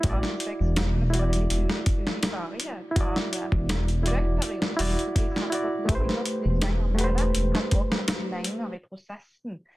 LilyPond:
<<
  \new Staff \with { instrumentName = "Reed electric piano" } { \time 4/4 \key d \mixolydian \tempo 4 = 82 <e' fis' d''>4. <e' fis' d''>2~ <e' fis' d''>8 | <e' fis' d''>4. <e' fis' d''>4 <e' fis' d''>4 <e' fis' d''>8 | <a g' b' c''>4. <a g' b' c''>2~ <a g' b' c''>8 | }
  \new Staff \with { instrumentName = "Detuned saw bass" } { \clef bass \time 4/4 \key d \mixolydian a,,16 r8 e,,4~ e,,16 e,,16 r4. r16 | r8. e,,4~ e,,16 r8 e,,16 r4 r16 | a,,16 r8 e,,4~ e,,16 e,,16 r4. r16 | }
  \new DrumStaff \with { instrumentName = "Drums" } \drummode { \time 4/4 <hh bd>16 sn16 hh8 <hh sn>8 hh16 hh16 hh16 sn16 <hh bd>16 sn16 <hh sn>8 hh8 | <hh bd>16 sn16 hh16 bd16 <hh sn>16 hh16 hh8 hh16 sn16 hho16 hh16 <hh bd>16 sn16 hh8 | <hh bd>16 sn16 hh8 <hh sn>8 hh16 hh16 hh16 sn16 <hh bd>16 sn16 <hh sn>8 hh8 | }
>>